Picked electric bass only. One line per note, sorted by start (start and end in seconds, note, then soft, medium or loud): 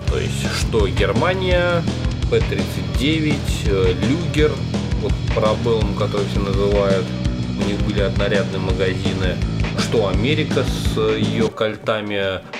0.08 0.24 E1 medium
0.25 0.42 C#2 medium
0.43 0.60 E1 medium
0.61 0.78 E1 medium
0.79 0.96 E1 loud
0.98 1.14 E1 medium
1.15 1.32 E1 medium
1.32 1.49 E1 medium
1.51 1.67 E1 loud
1.67 1.85 E1 medium
1.85 2.03 E1 medium
2.05 2.22 E1 medium
2.22 2.39 E1 loud
2.41 2.57 E1 medium
2.58 2.74 E1 medium
2.75 2.93 E1 medium
2.94 3.10 E1 loud
3.11 3.27 C#2 medium
3.28 3.46 E1 medium
3.48 3.65 E1 medium
3.66 3.83 E1 loud
3.84 4.00 E1 loud
4.01 4.18 E1 medium
4.19 4.36 E1 medium
4.38 4.55 E1 medium
4.56 4.73 E1 medium
4.74 4.91 E1 medium
4.92 5.09 E1 medium
5.09 5.27 E1 loud
5.28 5.45 E1 medium
5.45 5.63 E1 medium
5.64 5.81 E1 medium
5.82 5.99 B1 loud
5.99 6.16 A1 medium
6.17 6.34 B1 medium
6.35 6.53 B1 medium
6.54 6.71 B1 loud
6.72 6.89 B1 medium
6.90 7.07 B1 medium
7.08 7.25 B1 medium
7.25 7.42 B1 loud
7.43 7.60 B1 medium
7.61 7.78 B1 medium
7.80 7.97 B1 medium
7.98 8.15 B1 loud
8.16 8.32 B1 loud
8.33 8.50 B1 medium
8.51 8.68 A1 medium
8.69 8.86 A1 loud
8.87 9.04 F#1 medium
9.06 9.23 A1 medium
9.23 9.40 A1 medium
9.41 9.58 A1 loud
9.60 9.76 A1 medium
9.76 9.94 A1 medium
9.95 10.12 A1 medium
10.14 10.29 A1 loud
10.30 10.47 A1 medium
10.47 10.65 A1 medium
10.67 10.84 A1 medium
10.85 11.01 A1 loud
11.02 11.19 A1 medium
11.20 11.37 A1 medium
11.38 11.48 D#2 medium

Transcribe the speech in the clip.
То есть, что Германия, П-39, э, Люгер, вот Парабеллум, который все называют, у них были однорядные магазины. Что Америка с ее кольтами,